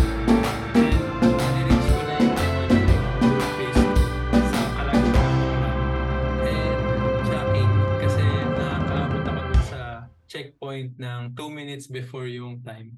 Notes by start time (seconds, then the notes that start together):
Already playing: A1 A2 G3 A#3 C4 C#4 E4 A4
0.28 A#3 C#4 E4 G4 A4, snare, ride, tambourine
0.44 C#2, clap, ride, tambourine
0.74 A#3 C#4 E4 G4 A#4, snare, ride, tambourine
0.92 A1 A2 F3 C4 D4 F4 C5, kick, ride, tambourine
1.22 B1 C4 D4 F4 A4 C5, snare, ride, tambourine
1.40 C2, clap, ride, tambourine
1.70 C4 D4 F4 A4 D5, kick, snare, clap, ride, tambourine
1.87 D2 D3 E3 A3 C4 F#4 A4 C5 F#5, kick, ride, tambourine
2.19 C4 D4 E4 F#4 B4, snare, ride, tambourine
2.37 F1 E5, clap, ride, tambourine
2.69 F#1 C4 D4 E4 F#4 C5 E5, snare, ride, tambourine
2.88 G1 G2 D3 G3 B3 D4 G4 B4, kick, ride, tambourine
3.21 C2 G3 B3 D4 G4 B4, snare, ride, tambourine
3.41 D2, clap, ride, tambourine
3.76 G3 B3 D4 G4 B4, kick, snare, clap, tambourine
3.95 B1, kick, ride, tambourine
4.33 G3 B3 D4 G4 B4, snare, ride, tambourine
4.54 A#1, snare, clap, tambourine
4.93 B1 G3 B3 D4 G4 B4, snare, tambourine
5.04 snare
5.13 C2 E3 G3 C4 E4 G4 C5, kick, clap, crash
5.18 B5
5.56 high tom
5.64 high tom
5.72 high tom
5.81 high tom
5.96 high tom
6.10 high tom
6.22 high tom
6.31 high tom
6.38 high tom
6.50 mid tom
6.65 mid tom
6.79 mid tom
6.89 mid tom
6.97 mid tom
7.05 mid tom
7.19 mid tom
7.27 mid tom
7.47 mid tom
7.55 mid tom
7.64 mid tom
7.73 mid tom
7.88 mid tom
8.03 mid tom
8.14 mid tom
8.22 mid tom
8.30 mid tom
8.42 floor tom
8.57 floor tom
8.71 floor tom
8.80 floor tom
8.88 floor tom
8.97 floor tom
9.11 floor tom
9.26 floor tom
9.54 kick, crash